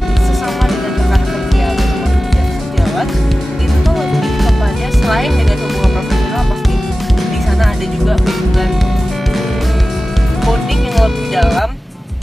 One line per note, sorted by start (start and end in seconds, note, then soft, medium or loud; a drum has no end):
0.00 0.14 E3 medium
0.00 0.17 F#3 medium
0.00 0.14 A#3 medium
0.00 0.19 A#3 medium
0.00 0.18 E4 medium
0.00 0.47 F#4 loud
0.00 0.14 G4 medium
0.00 0.18 G4 loud
0.00 2.28 F#5 medium
0.07 0.14 G1 loud
0.07 closed hi-hat medium
0.17 0.36 A1 loud
0.17 2.31 C#3 medium
0.17 0.45 F#3 medium
0.17 2.31 G3 medium
0.17 2.31 B3 medium
0.17 0.45 B3 medium
0.17 0.45 C#4 medium
0.17 0.46 G4 medium
0.17 kick loud
0.17 closed hi-hat medium
0.17 tambourine medium
0.34 closed hi-hat medium
0.44 0.74 D4 loud
0.44 closed hi-hat medium
0.44 tambourine medium
0.61 0.68 G1 medium
0.61 1.23 B3 medium
0.61 1.24 C#4 medium
0.61 1.23 F#4 medium
0.61 1.24 G4 medium
0.61 kick medium
0.61 closed hi-hat medium
0.70 1.01 E4 loud
0.70 snare loud
0.70 clap medium
0.70 tambourine medium
0.88 closed hi-hat soft
0.97 1.17 B1 medium
0.97 1.25 F#4 loud
0.97 open hi-hat medium
0.97 tambourine medium
1.15 kick medium
1.15 closed hi-hat medium
1.25 1.50 E4 loud
1.25 closed hi-hat medium
1.25 tambourine medium
1.42 1.46 A1 soft
1.42 closed hi-hat soft
1.51 1.64 A1 medium
1.51 2.09 G3 medium
1.51 2.09 B3 medium
1.51 2.09 C#4 medium
1.51 2.08 G4 loud
1.51 2.09 A4 medium
1.51 kick medium
1.51 closed hi-hat medium
1.69 closed hi-hat medium
1.79 1.92 A1 medium
1.79 snare loud
1.79 clap loud
1.79 tambourine loud
1.97 closed hi-hat soft
2.05 2.18 C#2 loud
2.05 2.58 F#4 loud
2.05 closed hi-hat medium
2.05 tambourine medium
2.24 closed hi-hat medium
2.33 2.45 D2 loud
2.33 2.61 D3 medium
2.33 4.47 D3 medium
2.33 2.61 A3 medium
2.33 6.61 A3 medium
2.33 4.47 C#4 medium
2.33 2.62 C#4 medium
2.33 4.47 F#4 loud
2.33 2.62 F#4 medium
2.33 kick loud
2.33 closed hi-hat medium
2.33 tambourine medium
2.50 closed hi-hat medium
2.59 2.62 C#4 medium
2.59 2.79 D4 medium
2.59 closed hi-hat medium
2.59 tambourine medium
2.77 2.84 F#2 medium
2.77 3.39 D3 medium
2.77 3.40 A3 medium
2.77 3.68 C#4 medium
2.77 3.40 C#4 medium
2.77 3.40 E4 medium
2.77 kick loud
2.77 closed hi-hat medium
2.86 snare loud
2.86 clap medium
2.86 tambourine loud
3.05 3.08 A1 soft
3.05 closed hi-hat soft
3.14 3.33 A1 loud
3.14 open hi-hat medium
3.14 tambourine medium
3.31 kick medium
3.31 closed hi-hat medium
3.41 closed hi-hat medium
3.41 tambourine medium
3.59 3.65 C#2 medium
3.59 closed hi-hat soft
3.67 3.81 D2 loud
3.67 4.25 D3 medium
3.67 4.25 A3 medium
3.67 4.25 C#4 medium
3.67 4.25 F#4 loud
3.67 snare medium
3.67 closed hi-hat medium
3.86 3.93 D2 medium
3.86 kick medium
3.86 closed hi-hat medium
3.95 4.20 F#4 loud
3.95 snare medium
4.13 4.19 D3 loud
4.13 snare medium
4.22 4.77 A4 loud
4.22 snare medium
4.40 4.46 A1 medium
4.40 snare loud
4.48 4.68 B1 loud
4.48 4.77 D3 medium
4.48 6.63 D3 medium
4.48 4.77 A3 medium
4.48 6.63 B3 medium
4.48 4.78 B3 medium
4.48 6.63 F#4 medium
4.48 4.78 F#4 medium
4.48 kick loud
4.48 closed hi-hat medium
4.48 tambourine medium
4.67 closed hi-hat medium
4.76 5.57 B4 loud
4.76 closed hi-hat medium
4.76 tambourine medium
4.94 5.01 A1 medium
4.94 5.56 D3 medium
4.94 5.56 A3 medium
4.94 5.56 B3 medium
4.94 5.57 A4 medium
4.94 kick medium
4.94 closed hi-hat medium
5.03 snare loud
5.03 clap medium
5.03 tambourine loud
5.21 closed hi-hat soft
5.30 5.49 D2 medium
5.30 open hi-hat medium
5.30 tambourine medium
5.48 kick medium
5.48 closed hi-hat medium
5.57 6.07 B4 loud
5.57 closed hi-hat medium
5.57 tambourine medium
5.75 5.79 B1 soft
5.75 closed hi-hat medium
5.84 5.97 B1 medium
5.84 6.41 D3 medium
5.84 6.42 A3 medium
5.84 6.42 B3 medium
5.84 6.42 F#4 medium
5.84 kick loud
5.84 snare medium
5.84 closed hi-hat medium
6.02 closed hi-hat medium
6.11 6.24 A1 medium
6.11 6.66 A4 loud
6.11 snare loud
6.11 clap medium
6.11 tambourine medium
6.29 closed hi-hat soft
6.38 6.51 E1 medium
6.38 closed hi-hat medium
6.38 tambourine medium
6.56 closed hi-hat soft
6.64 6.78 F#1 loud
6.64 8.79 E3 medium
6.64 6.94 E3 medium
6.64 10.93 G3 medium
6.64 6.94 G3 medium
6.64 8.79 A#3 medium
6.64 6.94 A#3 medium
6.64 10.93 F#4 loud
6.64 6.94 F#4 medium
6.64 6.94 G4 medium
6.64 kick loud
6.64 closed hi-hat medium
6.64 tambourine medium
6.83 closed hi-hat medium
6.92 8.01 F#4 medium
6.92 closed hi-hat medium
6.92 tambourine medium
7.09 7.17 A#1 medium
7.09 7.72 E3 medium
7.09 7.72 G3 medium
7.09 7.15 A3 medium
7.09 7.72 E4 medium
7.09 kick medium
7.09 closed hi-hat medium
7.17 7.75 A#3 medium
7.17 snare loud
7.17 clap medium
7.17 tambourine loud
7.37 7.41 C#2 medium
7.37 closed hi-hat soft
7.46 7.66 C#2 medium
7.46 open hi-hat medium
7.46 tambourine medium
7.64 kick medium
7.64 closed hi-hat medium
7.73 closed hi-hat medium
7.73 tambourine medium
7.91 7.95 A1 soft
7.91 closed hi-hat soft
7.99 8.13 A1 medium
7.99 8.57 E3 medium
7.99 8.57 G3 medium
7.99 8.58 A#3 medium
7.99 8.58 F#4 medium
7.99 closed hi-hat medium
8.18 kick loud
8.18 closed hi-hat medium
8.27 8.40 A#4 loud
8.27 snare loud
8.27 clap medium
8.27 tambourine medium
8.45 8.52 A#1 loud
8.45 closed hi-hat soft
8.54 8.67 F#1 loud
8.54 9.12 F#4 loud
8.54 kick medium
8.54 closed hi-hat medium
8.54 tambourine medium
8.72 8.79 G1 medium
8.72 closed hi-hat medium
8.80 9.01 A1 loud
8.80 11.59 B2 medium
8.80 9.10 C#3 medium
8.80 9.10 G3 medium
8.80 10.95 B3 medium
8.80 9.10 B3 medium
8.80 9.10 F#4 medium
8.80 kick loud
8.80 closed hi-hat medium
8.80 tambourine medium
8.99 closed hi-hat medium
9.08 9.65 D4 medium
9.08 closed hi-hat medium
9.08 tambourine medium
9.26 9.33 G1 medium
9.26 9.88 B2 medium
9.26 9.88 G3 medium
9.26 9.88 B3 medium
9.26 9.89 A4 medium
9.26 kick medium
9.26 closed hi-hat medium
9.35 snare loud
9.35 clap medium
9.35 tambourine medium
9.53 closed hi-hat soft
9.62 9.82 B1 medium
9.62 10.38 E4 loud
9.62 open hi-hat loud
9.62 tambourine medium
9.80 kick medium
9.80 closed hi-hat medium
9.90 closed hi-hat medium
9.90 tambourine medium
10.08 10.11 A1 soft
10.08 closed hi-hat medium
10.16 10.29 A1 medium
10.16 10.25 B2 medium
10.16 10.74 G3 medium
10.16 10.74 B3 medium
10.16 10.74 E4 medium
10.16 kick medium
10.16 snare medium
10.16 closed hi-hat medium
10.23 10.77 C#3 medium
10.34 10.73 F#4 loud
10.34 closed hi-hat medium
10.43 10.56 G1 loud
10.43 snare loud
10.43 clap loud
10.43 tambourine medium
10.61 closed hi-hat soft
10.71 10.83 A1 loud
10.71 11.59 B4 loud
10.71 closed hi-hat medium
10.71 tambourine medium
10.88 closed hi-hat medium
10.97 11.10 B1 loud
10.97 11.26 D3 medium
10.97 11.59 D3 medium
10.97 11.59 A3 medium
10.97 11.26 B3 medium
10.97 11.59 B3 medium
10.97 11.26 C#4 medium
10.97 11.26 A4 medium
10.97 kick loud
10.97 closed hi-hat medium
10.97 tambourine medium
11.15 closed hi-hat medium
11.25 closed hi-hat medium
11.25 tambourine medium
11.42 11.49 D2 medium
11.42 11.59 D3 medium
11.42 11.59 B3 medium
11.42 11.59 C#4 medium
11.42 11.59 A4 medium
11.42 kick medium
11.42 closed hi-hat medium
11.52 snare loud
11.52 clap medium
11.52 tambourine loud